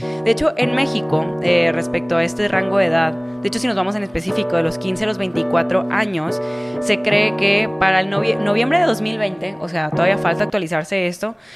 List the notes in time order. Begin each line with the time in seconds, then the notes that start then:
Already playing: D#3 A#3 F#4 C#5
0.61 D#3 A#3 F#4 C#5
1.11 D#3 A#3 F#4 C#5
1.45 B2 B3 A4 D5
2.52 B2 B3 A4 D5
4.28 B2 B3 A4 D5
5.34 B2 B3 A4 D5
6.27 B2 B3 A4 D5
6.74 B2 B3 A4 D5
7.11 D#3 A#3 F#4 C#5
8.16 D#3 A#3 F#4 C#5
9.92 D#3 A#3 F#4 C#5